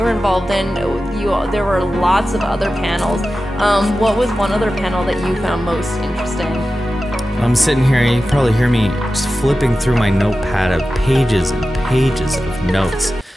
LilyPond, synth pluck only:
\new Staff \with { instrumentName = "Synth pluck" } { \time 4/4 \key fis \major \tempo 4 = 127 r4 cis''16 r16 eis''4. r4 | r4 dis''16 r16 dis''16 dis''16 r8. dis''16 r8 fis''16 r16 | r8 dis''16 r4 r16 cis''8. ais'16 r16 gis'16 gis'16 r16 | r4 dis''16 r16 dis''16 dis''16 r8. dis''16 cis''16 r8. |
r4 cis''16 r16 fis''4. r4 | r4 dis''16 r16 dis''16 dis''16 r8. dis''16 r8 fis''16 r16 | r8 dis''16 r4 r16 cis''8. ais'16 r16 gis'16 gis'16 r16 | }